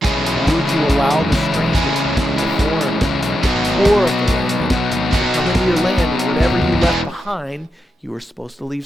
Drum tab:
CC |----------------|----------------|----------------|----------------|
HH |x-x-x-x-x-x-x-x-|x-x-x-x-x-x-x-x-|x-x-x-x-x-x-x-x-|x-x-x-x-x-x-----|
SD |----o-------o---|----o-------o---|----o-------o---|---oo-------o---|
T1 |----------------|----------------|----------------|-------------o--|
T2 |----------------|----------------|----------------|--------------o-|
FT |----------------|----------------|----------------|---------------o|
BD |o---o---o---o---|o---o---o---o---|o---o---o---o---|o---o---o---o---|

CC |x---------------|
HH |----------------|
SD |o---------------|
T1 |----------------|
T2 |----------------|
FT |----------------|
BD |o---------------|